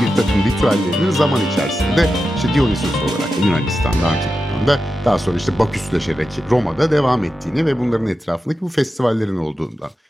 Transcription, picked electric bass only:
0.07 0.26 G2 medium
0.28 0.44 G2 medium
0.49 0.57 G2 medium
0.60 0.76 G2 medium
0.92 1.58 G2 medium
1.80 1.97 G2 medium
2.02 2.19 F2 medium
2.24 2.33 F2 medium
2.36 3.07 C2 medium
3.67 3.86 F2 medium
3.92 8.06 G1 medium

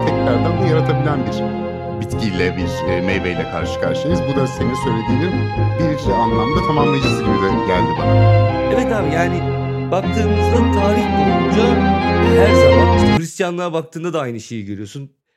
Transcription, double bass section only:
0.07 0.57 G#1 medium
0.57 1.09 C2 medium
1.09 1.91 F1 soft
2.11 2.19 F1 medium
2.37 2.45 F1 soft
2.61 2.69 F1 soft
2.87 2.95 F1 soft
3.11 3.19 E1 medium
3.36 3.44 E1 soft
3.60 3.68 E1 soft
3.85 3.93 E1 soft
4.10 4.18 F1 medium
4.34 4.42 F1 medium
4.59 4.67 F1 medium
4.83 4.91 F1 medium
5.08 5.16 G#1 medium
5.32 5.40 G#1 medium
5.57 5.65 G#1 medium
5.81 5.89 G#1 medium
6.05 6.13 A#1 medium
6.30 6.38 A#1 medium
6.54 6.62 A#1 medium
6.78 6.86 A#1 medium
7.02 7.10 A#1 medium
7.25 7.33 A#1 medium
7.50 7.58 A#1 medium
7.74 7.82 A#1 medium
7.99 8.46 G#1 medium
8.50 8.99 C2 medium
9.00 9.82 F1 medium
10.03 10.98 F2 medium
11.02 12.00 E2 medium
12.01 12.95 F2 medium
12.96 13.18 G#1 loud

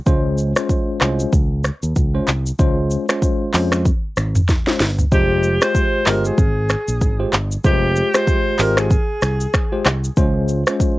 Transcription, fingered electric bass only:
0.07 0.52 C#2 loud
1.01 1.24 C2 medium
1.33 1.69 C#2 medium
1.83 1.92 D#2 medium
1.96 2.19 C#2 medium
2.28 2.50 C2 loud
2.59 2.95 C#2 loud
3.54 3.90 F2 medium
4.17 4.40 G#1 loud
4.80 5.03 G1 medium
5.12 5.58 F1 loud
6.07 6.29 G1 medium
6.38 6.74 G#1 medium
6.88 7.01 A#1 medium
7.01 7.24 G#1 medium
7.33 7.56 G1 loud
7.64 8.01 F1 loud
8.59 8.95 G#1 medium
9.22 9.45 C2 medium
9.86 10.08 C2 loud
10.17 10.63 C#2 loud

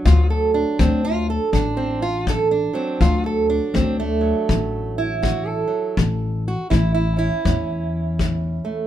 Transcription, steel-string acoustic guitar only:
0.00 2.72 F#3 soft
0.05 0.74 D2 medium
0.05 0.30 F4 loud
0.30 0.54 A4 medium
0.54 1.04 D4 medium
0.79 1.49 D2 medium
0.79 1.04 C4 medium
1.05 1.29 F4 medium
1.30 1.53 A4 medium
1.53 2.22 D2 medium
1.53 2.02 D4 medium
1.77 2.02 C4 medium
2.02 2.27 F4 medium
2.27 2.95 D2 medium
2.27 2.51 A4 medium
2.51 3.01 D4 medium
2.73 4.20 F#3 soft
2.73 3.00 C4 medium
3.01 3.69 D2 medium
3.01 3.26 F4 medium
3.26 3.49 A4 medium
3.50 4.49 D4 medium
3.75 4.43 D2 medium
3.75 3.99 C4 medium
4.00 4.98 A3 medium
4.21 5.66 F#3 soft
4.49 5.17 D2 medium
4.98 5.97 E4 medium
5.23 5.91 D2 medium
5.23 5.47 F#4 medium
5.47 6.46 A4 medium
5.68 5.97 F#3 soft
5.98 6.66 A2 medium
6.48 6.70 F#4 medium
6.70 7.40 A2 medium
6.70 6.93 E4 medium
6.94 7.17 E4 medium
7.17 7.45 C#4 soft
7.17 8.87 E4 loud
7.45 8.13 A2 medium
7.45 8.87 C#4 soft
8.21 8.87 A2 medium
8.65 8.87 A3 soft

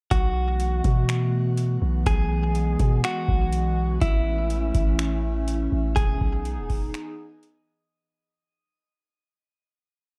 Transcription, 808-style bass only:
0.11 0.81 B1 loud
0.84 1.78 B2 loud
1.82 2.05 B1 loud
2.06 2.77 B1 loud
2.80 3.03 B2 loud
3.28 3.99 B1 loud
4.01 4.72 A1 loud
4.75 5.68 A1 loud
5.72 5.96 A1 loud
5.97 6.20 E1 loud
6.21 6.59 B1 loud
6.58 6.69 D#1 loud
6.70 6.93 E1 loud

